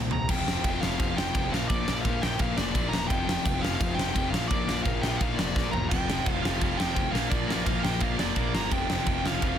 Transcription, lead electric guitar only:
0.13 0.30 A#5 loud
0.30 0.84 G5 loud
0.81 0.98 F5 medium
1.00 1.17 F5 loud
1.17 1.53 G5 medium
1.51 1.68 F5 medium
1.68 2.01 D5 loud
2.02 2.22 F5 loud
2.22 2.40 G5 loud
2.41 2.57 F5 loud
2.57 2.92 D5 loud
2.89 3.07 A#5 loud
3.08 3.63 G5 loud
3.61 3.74 F5 loud
3.76 3.96 F5 loud
3.95 4.29 G5 loud
4.30 4.47 F5 loud
4.48 4.83 D5 loud
4.83 5.03 F5 loud
5.01 5.21 G5 loud
5.17 5.35 F5 loud
5.35 5.72 D5 medium
5.71 5.88 A#5 loud
5.89 6.33 G5 loud
6.33 6.42 F5 loud
6.42 6.59 F5 medium
6.61 6.79 F5 loud
6.77 7.11 G5 medium
7.11 7.30 F5 medium
7.30 7.65 D5 loud
7.66 7.85 F5 medium
7.83 8.02 G5 medium
8.02 8.20 F5 loud
8.20 8.56 D5 loud
8.55 8.72 A#5 loud
8.72 9.27 G5 loud
9.26 9.59 F5 loud

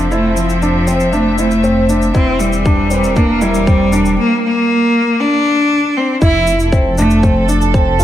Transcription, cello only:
0.00 0.11 F3 medium
0.11 0.38 A3 loud
0.36 1.14 F3 medium
1.13 1.38 A3 medium
1.38 2.11 A3 loud
2.14 2.41 C4 loud
2.40 3.17 G3 loud
3.16 3.43 A#3 loud
3.42 4.18 G3 loud
4.19 4.42 A#3 loud
4.44 5.22 A#3 loud
5.20 5.98 D4 loud
5.97 6.21 C4 loud
6.22 6.69 E4 loud
6.98 7.45 A3 loud

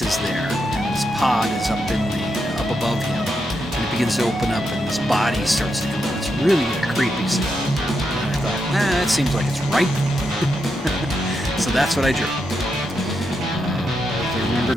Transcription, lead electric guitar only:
0.06 0.53 E5 loud
0.53 0.76 A5 loud
0.77 1.21 G#5 loud
1.22 1.92 F#5 loud
1.89 2.36 E5 medium
2.37 2.60 D#5 medium
2.60 3.19 E5 medium
3.19 3.48 D#5 medium
3.75 4.17 C#5 loud
4.21 4.68 F#5 loud
4.65 4.87 E5 medium
4.90 5.37 D#5 loud
5.38 7.17 C#5 medium

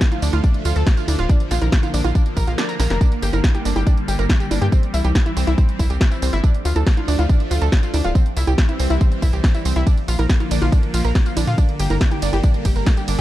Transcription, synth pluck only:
0.12 0.18 F4 medium
0.22 0.28 D4 medium
0.33 0.37 F4 loud
0.44 0.53 D4 medium
0.65 0.69 F4 loud
0.76 0.82 A4 medium
0.97 1.04 F4 medium
1.08 1.14 D4 medium
1.19 1.23 F4 loud
1.30 1.39 D4 medium
1.51 1.55 F4 loud
1.62 1.68 A#4 medium
1.83 1.89 F4 medium
1.94 2.00 D4 medium
2.04 2.08 F4 loud
2.15 2.24 D4 medium
2.37 2.46 A#4 loud
2.47 2.51 F4 loud
2.58 2.62 D4 loud
2.69 2.72 A#5 medium
2.80 2.86 A#4 medium
2.90 2.96 A#4 medium
3.01 3.10 D4 medium
3.22 3.26 G4 loud
3.33 3.39 A#4 medium
3.55 3.61 G4 medium
3.65 3.71 D4 medium
3.76 3.80 G4 loud
3.87 3.96 D4 medium
4.08 4.12 G4 loud
4.19 4.25 A#4 medium
4.40 4.46 G4 medium
4.51 4.57 D4 medium
4.62 4.65 G4 loud
4.72 4.82 C4 medium
4.94 4.97 E4 loud
5.04 5.11 G4 medium
5.26 5.32 E4 medium
5.37 5.43 C4 medium
5.47 5.51 E4 loud
5.58 5.67 C4 medium
5.79 5.83 E4 loud
5.90 5.96 G4 medium
6.12 6.18 E4 medium
6.22 6.29 C4 medium
6.33 6.37 E4 loud
6.44 6.53 D4 medium
6.65 6.69 F4 loud
6.76 6.82 A4 medium
6.97 7.03 F4 medium
7.08 7.14 D4 medium
7.19 7.22 F4 loud
7.29 7.39 D4 medium
7.51 7.55 F4 loud
7.62 7.68 A4 medium
7.83 7.89 F4 medium
7.94 8.00 D4 medium
8.04 8.08 F4 loud
8.15 8.25 C4 medium
8.37 8.40 E4 loud
8.47 8.54 G4 medium
8.69 8.75 E4 medium
8.79 8.86 C4 medium
8.90 8.94 E4 loud
9.01 9.10 C4 medium
9.22 9.26 E4 loud
9.33 9.39 G4 medium
9.55 9.61 E4 medium
9.65 9.71 C4 medium
9.76 9.80 E4 loud
9.87 9.96 D4 medium
10.08 10.12 F4 loud
10.19 10.25 A#4 medium
10.40 10.46 F4 medium
10.51 10.57 D4 medium
10.62 10.65 F4 loud
10.72 10.82 D4 medium
10.94 10.98 F4 loud
11.05 11.11 A#4 medium
11.26 11.32 F4 medium
11.37 11.43 D4 medium
11.47 11.51 F4 loud
11.58 11.67 D4 medium
11.80 11.83 G4 loud
11.90 11.96 A#4 medium
12.12 12.18 G4 medium
12.22 12.29 D4 medium
12.33 12.37 G4 loud
12.44 12.53 D4 medium
12.65 12.69 G4 loud
12.76 12.82 A#4 medium
12.97 13.03 G4 medium
13.08 13.14 D4 medium

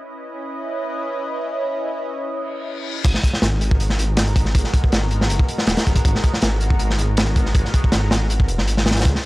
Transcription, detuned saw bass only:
3.05 3.14 G#1 loud
3.42 3.97 G#1 medium
3.99 4.54 G#1 loud
4.55 4.64 G#1 loud
4.92 5.29 G#1 medium
5.30 5.39 F#1 medium
5.67 5.76 D#1 loud
5.87 5.95 D#1 medium
6.05 6.14 G#1 loud
6.42 6.97 G#1 medium
6.99 7.54 G#1 loud
7.55 7.64 G#1 loud
7.92 8.50 G#1 medium
8.49 8.60 D#1 medium
8.59 9.04 G#1 medium
9.05 9.14 C#2 loud

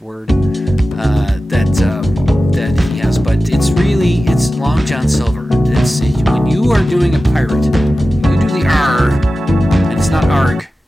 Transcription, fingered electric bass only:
0.30 0.47 F#1 medium
0.67 0.76 F#1 medium
1.04 1.21 C#2 medium
1.54 1.71 F#1 medium
1.79 1.87 F#2 medium
2.04 2.12 F#1 medium
2.16 2.25 F1 medium
2.29 2.54 F#1 loud
2.67 2.83 E1 medium
3.04 3.20 B1 medium
3.28 3.45 A1 medium
3.53 3.70 C#2 medium
3.78 3.95 C#2 medium
4.04 4.20 A#1 medium
4.27 4.44 B1 loud
4.66 4.74 B1 medium
5.03 5.20 D2 medium
5.53 5.69 B1 medium
5.77 5.85 B2 medium
6.02 6.10 C#2 medium
6.15 6.27 A#1 medium
6.27 6.52 B1 loud
6.64 6.81 A1 medium
7.01 7.18 C#2 medium
7.26 7.43 B1 medium
7.51 7.68 D2 medium
7.75 7.92 D2 medium
8.00 8.17 F1 medium
8.25 8.41 F#1 loud
8.62 8.70 F#1 medium
8.99 9.16 C#2 medium
9.49 9.65 F#1 medium
9.73 9.82 F#2 medium
9.98 10.07 F#1 medium
10.11 10.19 F1 medium
10.23 10.48 F#1 loud

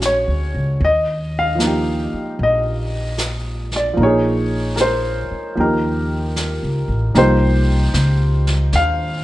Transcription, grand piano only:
0.00 0.80 G#3 soft
0.00 0.80 C#4 soft
0.00 0.81 D4 soft
0.00 0.81 F#4 soft
0.06 0.85 C#5 medium
0.85 1.38 D#5 medium
1.39 2.44 F5 medium
1.55 3.92 F3 soft
1.55 3.96 A#3 soft
1.63 3.99 D#4 soft
1.63 4.01 G4 soft
2.43 3.78 D#5 medium
3.76 4.00 D5 medium
3.94 5.54 F3 soft
3.94 5.55 A#3 soft
4.01 5.57 D#4 soft
4.01 5.59 G#4 medium
4.01 4.77 C#5 medium
4.76 4.78 A#4 soft
4.81 5.60 C5 medium
5.55 7.13 F3 soft
5.55 7.13 A#3 soft
5.55 7.14 D#4 soft
5.60 7.15 G4 soft
5.60 6.87 A#4 medium
7.14 8.36 F3 soft
7.14 8.36 A#3 soft
7.14 8.37 D#4 soft
7.14 8.37 G4 medium
7.14 8.70 C5 medium
8.76 9.23 F5 medium

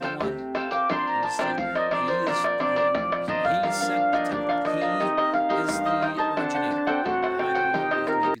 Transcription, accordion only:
0.71 0.88 D6 medium
0.90 1.06 C6 medium
1.08 1.24 A#5 medium
1.23 1.40 A5 medium
1.40 1.57 G5 medium
1.58 1.75 F5 medium
1.76 1.92 D#5 medium
1.92 2.09 D5 medium
2.09 2.25 C5 medium
2.28 2.58 D5 medium
2.60 3.25 D5 medium
3.29 3.45 D#5 loud
3.45 4.16 F5 loud
4.14 4.30 D#5 medium
4.33 4.48 D5 medium
4.66 5.30 D#5 medium
5.34 6.05 F5 medium
6.03 6.10 G5 medium
6.19 6.90 A5 medium
6.88 7.04 G5 medium
7.06 7.21 F#5 medium
7.39 8.04 G5 loud
8.08 8.35 A#4 medium

